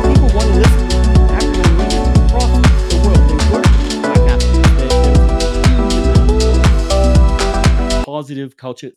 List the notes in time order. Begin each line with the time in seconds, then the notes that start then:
Already playing: B3 F#4 A4 C#5 A5
0.04 B1 A3 C#4 D4 F#4, shaker
0.15 B1 A3 C#4 D4 F#4, kick, closed hi-hat, ride, shaker
0.29 snare, closed hi-hat
0.39 open hi-hat, ride, shaker
0.53 B3, ride, shaker
0.65 kick, snare, clap, closed hi-hat, ride, shaker
0.79 closed hi-hat, shaker
0.90 B1, snare, open hi-hat, ride, shaker
1.04 A3, closed hi-hat, shaker
1.15 A3 C#4 D4 F#4, kick, closed hi-hat, ride, shaker
1.29 A3 C#4 D4 F#4, closed hi-hat, ride
1.40 F#1 D4, snare, open hi-hat, ride, shaker
1.54 F#1, snare, ride, shaker
1.64 F#4, kick, snare, clap, closed hi-hat, ride, shaker
1.79 A3 C#4 D4 F#4, snare, ride
1.90 F#1, open hi-hat, ride, shaker
2.04 B1, shaker
2.15 B1 A3 C#4 D4 F#4, kick, closed hi-hat, ride, shaker
2.29 closed hi-hat
2.40 open hi-hat, ride, shaker
2.54 B3, shaker
2.65 kick, snare, clap, closed hi-hat, open hi-hat, shaker
2.79 closed hi-hat, shaker
2.90 B1, open hi-hat, ride, shaker
3.04 A3, closed hi-hat, shaker
3.15 A3 C#4 D4 B4, kick, closed hi-hat, ride, shaker
3.29 closed hi-hat, shaker
3.40 D2 A3, clap, open hi-hat, ride, shaker
3.54 A3 C#4 D4 F#4, shaker
3.65 A1 A3, kick, snare, clap, closed hi-hat, ride, shaker
3.72 snare, ride
3.78 D4, snare, ride
3.84 snare, ride
3.90 A3, open hi-hat, ride, shaker
4.04 A3 C#4 D4 A4 B4, closed hi-hat, shaker
4.15 B1 G3 B3 E4 G4 B4 E5, kick, closed hi-hat, ride, shaker
4.29 snare, closed hi-hat
4.40 open hi-hat, ride, shaker
4.54 E4, ride, shaker
4.65 kick, snare, clap, closed hi-hat, ride, shaker
4.79 closed hi-hat, shaker
4.90 B1 B4 G5, snare, open hi-hat, ride, shaker
5.04 B3, closed hi-hat, shaker
5.15 G3 B3 E4 G4, kick, closed hi-hat, ride, shaker
5.29 G3 B3 E4 G4, closed hi-hat, ride
5.40 F#1 B4, open hi-hat, ride, shaker
5.54 F#1, shaker
5.65 E5, kick, snare, clap, closed hi-hat, ride, shaker
5.79 G3 B3 E4 G4
5.90 F#1, open hi-hat, ride, shaker
6.04 B1, shaker
6.15 B1 G3 B3 E4 G4, kick, closed hi-hat, ride, shaker
6.29 A4, closed hi-hat
6.40 open hi-hat, ride, shaker
6.54 E4, shaker
6.65 kick, snare, clap, closed hi-hat, open hi-hat, shaker
6.79 closed hi-hat, shaker
6.90 B1 D5 G5, open hi-hat, ride, shaker
7.04 B3, closed hi-hat, shaker
7.15 G3 B3 E4 B4, kick, closed hi-hat, ride, shaker
7.29 closed hi-hat
7.39 F#1 G3 B3 E4 G4 B4, clap, open hi-hat, ride, shaker
7.54 F#1 G3 B3 E4 G4, shaker
7.65 E5, kick, snare, clap, closed hi-hat, ride, shaker
7.79 G3 B3 E4 B4
7.90 F#1, open hi-hat, ride, shaker